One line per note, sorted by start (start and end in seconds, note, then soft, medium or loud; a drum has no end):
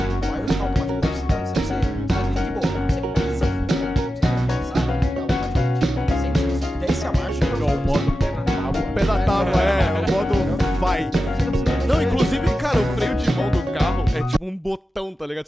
0.00 0.29 F#1 medium
0.00 0.18 F#2 medium
0.00 0.18 F#4 medium
0.10 closed hi-hat soft
0.22 0.43 C#4 medium
0.22 0.44 D#4 medium
0.22 0.42 F#4 medium
0.22 0.43 A#4 medium
0.22 0.43 F#5 medium
0.22 closed hi-hat medium
0.36 0.47 G#1 medium
0.48 0.72 F#1 medium
0.48 0.61 C#4 medium
0.48 0.62 F#4 medium
0.48 0.62 A#4 medium
0.48 snare loud
0.48 closed hi-hat medium
0.48 tambourine medium
0.61 0.82 C#4 medium
0.61 0.83 F#4 medium
0.61 0.83 A#4 medium
0.61 0.83 F#5 medium
0.76 0.98 A#1 medium
0.76 0.97 C#4 medium
0.76 kick medium
0.76 closed hi-hat medium
0.89 1.00 C#4 medium
0.89 0.99 F#4 medium
0.89 0.99 A#4 medium
1.02 1.25 C#2 medium
1.02 1.16 C#4 medium
1.02 1.16 F#4 medium
1.02 1.54 F#4 medium
1.02 1.16 A#4 medium
1.02 1.16 D#5 medium
1.02 kick medium
1.02 snare loud
1.02 closed hi-hat medium
1.02 tambourine medium
1.16 closed hi-hat soft
1.29 1.51 F#2 loud
1.29 1.50 C#4 medium
1.29 1.50 F#4 medium
1.29 1.50 A#4 medium
1.29 1.50 D#5 medium
1.29 kick medium
1.29 closed hi-hat medium
1.55 1.89 F#1 medium
1.55 1.68 C#4 medium
1.55 1.78 D#4 medium
1.55 1.69 F#4 medium
1.55 1.69 A#4 medium
1.55 snare loud
1.55 closed hi-hat medium
1.55 tambourine medium
1.70 1.90 C#4 medium
1.70 1.90 F#4 medium
1.70 1.90 A#4 medium
1.70 1.90 F#5 medium
1.82 2.05 G#2 medium
1.82 2.05 C#4 medium
1.82 kick medium
1.82 closed hi-hat medium
1.95 2.07 G#1 medium
2.10 2.43 F#1 medium
2.10 2.31 F#2 medium
2.10 2.23 C#4 medium
2.10 2.23 F#4 medium
2.10 2.32 F#4 medium
2.10 2.23 A#4 medium
2.10 2.24 F#5 medium
2.10 kick loud
2.10 snare loud
2.10 closed hi-hat medium
2.10 tambourine medium
2.24 closed hi-hat soft
2.36 2.56 C#4 medium
2.36 2.59 D#4 medium
2.36 2.56 F#4 medium
2.36 2.56 A#4 medium
2.36 2.56 F#5 medium
2.36 closed hi-hat medium
2.49 2.61 G#1 medium
2.62 2.85 F#1 medium
2.62 2.75 C#4 medium
2.62 2.76 F#4 medium
2.62 2.76 A#4 medium
2.62 snare loud
2.62 closed hi-hat medium
2.62 tambourine medium
2.75 2.96 C#4 medium
2.75 2.96 F#4 medium
2.75 2.96 A#4 medium
2.75 2.96 F#5 medium
2.89 3.11 A#1 medium
2.89 3.12 C#4 medium
2.89 kick medium
2.89 closed hi-hat medium
3.03 3.14 C#4 soft
3.03 3.13 F#4 medium
3.03 3.13 A#4 medium
3.14 3.39 C#2 medium
3.14 3.37 A#2 medium
3.14 3.29 C#4 medium
3.14 3.29 F#4 medium
3.14 3.29 A#4 medium
3.14 3.29 F#5 medium
3.14 kick medium
3.14 snare medium
3.14 closed hi-hat medium
3.14 tambourine medium
3.41 3.65 F#2 medium
3.41 3.64 A#3 medium
3.41 3.62 C#4 medium
3.41 3.62 F#4 medium
3.41 3.62 A#4 medium
3.41 3.62 F#5 medium
3.41 kick medium
3.41 closed hi-hat medium
3.69 3.91 F#1 medium
3.69 3.81 C#4 medium
3.69 4.20 C#4 medium
3.69 3.82 F#4 medium
3.69 3.82 A#4 medium
3.69 snare loud
3.69 closed hi-hat medium
3.69 tambourine loud
3.81 4.02 C#4 medium
3.81 4.02 F#4 medium
3.81 4.02 A#4 medium
3.81 4.03 F#5 medium
3.96 4.18 A#1 medium
3.96 4.06 C#4 medium
3.96 4.06 F#4 medium
3.96 4.07 A#4 medium
3.96 kick medium
3.96 closed hi-hat medium
4.22 4.56 B1 loud
4.22 4.99 B2 medium
4.22 4.44 B2 medium
4.22 4.43 B3 medium
4.22 4.36 C#4 medium
4.22 4.36 F#4 medium
4.22 4.36 B4 medium
4.22 4.36 D#5 medium
4.22 kick loud
4.22 snare loud
4.22 closed hi-hat medium
4.22 tambourine medium
4.37 snare soft
4.37 closed hi-hat soft
4.49 4.69 C#4 medium
4.49 4.70 D#4 medium
4.49 4.69 F#4 medium
4.49 4.69 B4 medium
4.49 4.69 C#5 medium
4.49 closed hi-hat medium
4.61 4.73 C#2 medium
4.75 4.97 B1 medium
4.75 4.88 D#4 medium
4.75 4.88 F#4 medium
4.75 4.89 C#5 medium
4.75 snare loud
4.75 closed hi-hat medium
4.75 tambourine medium
4.88 5.08 C#4 medium
4.88 5.09 F#4 medium
4.88 5.09 B4 medium
4.88 5.09 F5 medium
5.02 5.24 D#2 medium
5.02 5.24 C#4 medium
5.02 kick medium
5.02 closed hi-hat medium
5.16 5.26 D#4 soft
5.16 5.26 F#4 medium
5.16 5.26 C#5 medium
5.29 5.51 F#1 medium
5.29 5.42 C#4 medium
5.29 5.42 F#4 medium
5.29 5.79 F#4 medium
5.29 5.43 B4 medium
5.29 5.43 F#5 medium
5.29 kick medium
5.29 snare medium
5.29 closed hi-hat medium
5.29 tambourine medium
5.43 closed hi-hat soft
5.55 5.78 B2 loud
5.55 5.76 C#4 medium
5.55 5.76 F#4 medium
5.55 5.76 B4 medium
5.55 5.76 F5 medium
5.55 kick medium
5.55 closed hi-hat medium
5.81 6.04 B1 medium
5.81 5.94 D#4 medium
5.81 6.03 D#4 medium
5.81 5.94 F#4 medium
5.81 5.95 C#5 medium
5.81 snare loud
5.81 closed hi-hat medium
5.81 tambourine medium
5.96 6.08 C#4 medium
5.96 6.09 F#4 medium
5.96 6.10 B4 medium
5.96 6.10 F#5 medium
6.08 6.64 C#2 medium
6.08 6.30 G#2 medium
6.08 6.85 C#3 medium
6.08 6.29 C#4 medium
6.08 6.52 C#4 medium
6.08 6.52 F4 medium
6.08 6.52 G#4 medium
6.08 6.52 F5 medium
6.08 kick medium
6.08 closed hi-hat medium
6.35 6.56 F2 medium
6.35 6.56 C#4 medium
6.35 kick loud
6.35 snare loud
6.35 closed hi-hat medium
6.35 tambourine medium
6.49 closed hi-hat soft
6.61 6.82 C#4 medium
6.61 6.82 D#4 medium
6.61 6.82 F4 medium
6.61 6.82 G#4 medium
6.61 6.83 F5 medium
6.61 closed hi-hat medium
6.75 6.86 C#2 medium
6.87 7.11 D#2 medium
6.87 7.01 F4 medium
6.87 7.01 G#4 medium
6.87 7.01 C#5 loud
6.87 snare loud
6.87 closed hi-hat medium
6.87 tambourine medium
7.01 7.21 C#4 medium
7.01 7.22 F4 medium
7.01 7.21 G#4 medium
7.01 7.22 D#5 medium
7.14 7.43 C#2 medium
7.14 7.36 C#4 medium
7.14 kick medium
7.14 closed hi-hat medium
7.29 7.39 F4 soft
7.29 7.38 G#4 soft
7.29 7.38 C#5 medium
7.41 7.64 G#1 medium
7.41 7.63 A#2 medium
7.41 7.55 C#4 medium
7.41 7.55 F4 medium
7.41 7.55 G#4 medium
7.41 7.55 B4 medium
7.41 kick medium
7.41 snare medium
7.41 closed hi-hat medium
7.41 tambourine medium
7.55 closed hi-hat soft
7.67 7.90 C#3 medium
7.67 7.89 A#3 medium
7.67 7.88 C#4 medium
7.67 7.88 F4 medium
7.67 7.88 G#4 medium
7.67 7.88 F5 medium
7.67 kick medium
7.67 closed hi-hat medium
7.94 8.06 G#2 medium
7.94 8.44 C#4 medium
7.94 8.07 F4 medium
7.94 8.07 G#4 medium
7.94 8.07 C#5 medium
7.94 snare loud
7.94 closed hi-hat medium
7.94 tambourine medium
8.08 8.21 F5 soft
8.08 8.21 C#6 medium
8.21 8.32 G#1 medium
8.21 8.31 F4 medium
8.21 8.31 G#4 medium
8.21 8.34 C#5 soft
8.21 8.32 C#5 medium
8.21 8.34 A#5 medium
8.21 kick medium
8.21 closed hi-hat medium
8.33 8.46 A#1 medium
8.33 8.59 B4 soft
8.33 8.59 G#5 medium
8.46 8.81 F#1 medium
8.46 8.69 F#2 medium
8.46 8.60 C#4 medium
8.46 8.60 F#4 medium
8.46 8.69 F#4 medium
8.46 8.61 A#4 medium
8.46 8.61 F#5 medium
8.46 kick loud
8.46 snare loud
8.46 closed hi-hat medium
8.46 tambourine medium
8.74 8.94 C#4 medium
8.74 8.95 D#4 medium
8.74 8.95 F#4 medium
8.74 8.95 A#4 medium
8.74 8.95 F5 medium
8.74 closed hi-hat medium
8.87 8.99 G#1 medium
8.99 9.23 F#1 medium
8.99 9.13 F#4 medium
8.99 9.14 A#4 medium
8.99 9.14 C#5 medium
8.99 snare loud
8.99 closed hi-hat medium
8.99 tambourine medium
9.13 9.34 C#4 medium
9.13 9.34 F#4 medium
9.13 9.34 A#4 medium
9.13 9.35 F#5 medium
9.27 9.50 A#1 medium
9.27 9.48 C#4 medium
9.27 kick medium
9.27 closed hi-hat medium
9.41 9.51 F#4 medium
9.41 9.51 A#4 medium
9.41 9.50 C#5 medium
9.53 9.76 C#2 medium
9.53 9.67 C#4 medium
9.53 10.04 F#4 medium
9.53 9.67 F#4 medium
9.53 9.67 A#4 medium
9.53 9.68 F#5 medium
9.53 kick medium
9.53 snare medium
9.53 closed hi-hat medium
9.53 tambourine medium
9.68 closed hi-hat soft
9.79 10.03 F#2 loud
9.79 10.00 C#4 medium
9.79 10.00 F#4 medium
9.79 10.00 A#4 medium
9.79 10.00 G#5 medium
9.79 kick medium
9.79 closed hi-hat medium
10.06 10.29 F#1 medium
10.06 10.28 D#4 medium
10.06 10.20 F#4 medium
10.06 10.20 A#4 medium
10.06 10.21 C#5 medium
10.06 snare loud
10.06 closed hi-hat medium
10.06 tambourine medium
10.19 10.40 C#4 medium
10.19 10.40 F#4 medium
10.19 10.40 A#4 medium
10.19 10.41 F#5 medium
10.33 10.56 F1 medium
10.33 10.55 G#2 medium
10.33 10.55 C#4 medium
10.33 kick medium
10.33 closed hi-hat medium
10.59 10.94 F#1 medium
10.59 10.82 F#2 medium
10.59 10.73 C#4 medium
10.59 10.73 F#4 medium
10.59 10.82 F#4 medium
10.59 10.73 A#4 medium
10.59 10.73 F#5 medium
10.59 kick loud
10.59 snare loud
10.59 closed hi-hat medium
10.59 tambourine medium
10.74 closed hi-hat soft
10.86 11.06 C#4 medium
10.86 11.08 D#4 medium
10.86 11.06 F#4 medium
10.86 11.07 A#4 medium
10.86 11.07 F#5 medium
10.86 closed hi-hat medium
10.99 11.11 G#1 medium
11.12 11.35 F#1 medium
11.12 11.26 F#4 medium
11.12 11.27 A#4 medium
11.12 11.27 C#5 medium
11.12 snare loud
11.12 closed hi-hat medium
11.12 tambourine medium
11.27 11.47 C#4 medium
11.27 11.47 F#4 medium
11.27 11.47 A#4 medium
11.27 11.47 F5 medium
11.39 11.62 A#1 loud
11.39 11.61 C#4 medium
11.39 kick medium
11.39 closed hi-hat medium
11.53 11.64 F#4 medium
11.53 11.63 A#4 medium
11.53 11.63 C#5 medium
11.66 11.89 C#2 loud
11.66 11.88 A#2 medium
11.66 11.80 C#4 medium
11.66 11.80 F#4 medium
11.66 11.81 A#4 medium
11.66 11.81 D#5 medium
11.66 kick medium
11.66 snare medium
11.66 closed hi-hat medium
11.66 tambourine medium
11.80 closed hi-hat soft
11.93 12.15 F#2 loud
11.93 12.15 A#3 medium
11.93 12.13 C#4 medium
11.93 12.13 F#4 medium
11.93 12.14 A#4 medium
11.93 12.14 F#5 medium
11.93 kick loud
11.93 closed hi-hat medium
12.19 12.42 F#1 medium
12.19 12.70 C#4 medium
12.19 12.32 F#4 medium
12.19 12.33 A#4 medium
12.19 12.33 C#5 medium
12.19 12.33 F#5 medium
12.19 snare loud
12.19 closed hi-hat medium
12.19 tambourine medium
12.33 12.53 C#4 medium
12.33 12.54 F#4 medium
12.33 12.54 A#4 medium
12.33 12.54 F#5 medium
12.46 12.69 A#1 medium
12.46 12.56 F#4 medium
12.46 12.56 A#4 medium
12.46 12.57 C#5 medium
12.46 12.72 C#6 medium
12.46 kick medium
12.46 closed hi-hat medium
12.72 13.07 B1 medium
12.72 13.49 B2 medium
12.72 12.95 B2 medium
12.72 12.94 B3 medium
12.72 12.87 C#4 medium
12.72 12.86 F#4 medium
12.72 12.87 B4 medium
12.72 12.87 D#5 medium
12.72 kick loud
12.72 snare loud
12.72 closed hi-hat medium
12.72 tambourine medium
12.99 13.20 C#4 medium
12.99 13.20 D#4 medium
12.99 13.20 F#4 medium
12.99 13.21 B4 medium
12.99 13.21 D#5 medium
12.99 closed hi-hat medium
13.12 13.24 C#2 medium
13.24 13.48 B1 medium
13.24 closed hi-hat medium
13.24 tambourine medium
13.28 13.39 D#4 medium
13.28 13.40 F#4 medium
13.28 13.40 C#5 medium
13.28 snare loud
13.39 13.59 C#4 medium
13.39 13.60 F#4 medium
13.39 13.60 B4 medium
13.39 13.60 D#5 medium
13.53 13.76 D#2 medium
13.53 13.75 C#4 medium
13.53 kick medium
13.53 closed hi-hat medium
13.67 13.77 D#4 soft
13.67 13.77 F#4 medium
13.67 13.76 C#5 medium
13.79 14.08 F#1 loud
13.79 13.93 C#4 medium
13.79 14.30 F#4 medium
13.79 13.93 F#4 medium
13.79 13.93 B4 medium
13.79 13.94 F5 loud
13.79 kick medium
13.79 snare medium
13.79 closed hi-hat medium
13.79 tambourine medium
14.07 14.37 B2 medium
14.07 kick medium
14.07 closed hi-hat medium
14.20 14.33 F#5 medium
14.20 14.33 D#6 medium
14.33 14.37 D#4 medium
14.33 14.37 C#6 medium
14.33 closed hi-hat medium
14.33 tambourine medium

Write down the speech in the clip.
A maioria dos carros automáticos hoje, se, você está dirigindo de boa, você pisa fundo, porque você quer ultrapassar, ele automaticamente sente isso, desce a Ele marcha liga pra você o modo pé na tábua. O pé da É, tábua, não. é. O modo Entendeu? vai. Você não precisa, não precisa nem mexer. Não, inclusive, cara, o sozinho. freio de mão do carro é tipo um botão, tá ligado?